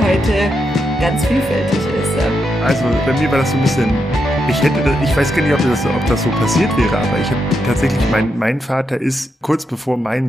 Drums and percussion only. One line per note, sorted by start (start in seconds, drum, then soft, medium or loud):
0.02 mid tom loud
0.14 floor tom loud
0.26 kick loud
0.26 closed hi-hat medium
0.75 snare loud
0.75 closed hi-hat medium
0.99 kick medium
1.23 kick loud
1.23 closed hi-hat medium
1.72 snare loud
1.72 closed hi-hat medium
2.20 kick loud
2.20 closed hi-hat medium
2.69 snare loud
2.69 closed hi-hat medium
2.93 kick loud
3.17 closed hi-hat medium
3.65 snare loud
3.65 closed hi-hat medium
3.89 kick medium
4.14 kick loud
4.14 closed hi-hat medium
4.51 snare soft
4.62 snare loud
4.62 closed hi-hat medium
4.75 snare soft
4.86 kick medium
5.11 kick loud
5.11 closed hi-hat medium
5.59 snare loud
5.59 closed hi-hat medium
6.07 kick loud
6.07 closed hi-hat medium
6.45 snare soft
6.55 snare loud
6.55 closed hi-hat medium
6.79 kick loud
7.03 closed hi-hat medium
7.51 snare loud
7.51 closed hi-hat medium
7.76 kick medium
8.00 kick loud
8.00 crash medium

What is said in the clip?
heute ganz vielfältig ist, ja. Also bei mir war das so ein bisschen ich hätte das, ich weiß gar nicht, ob das, ob das so passiert wäre, aber ich habe tatsächlich, mein, mein Vater ist kurz bevor mein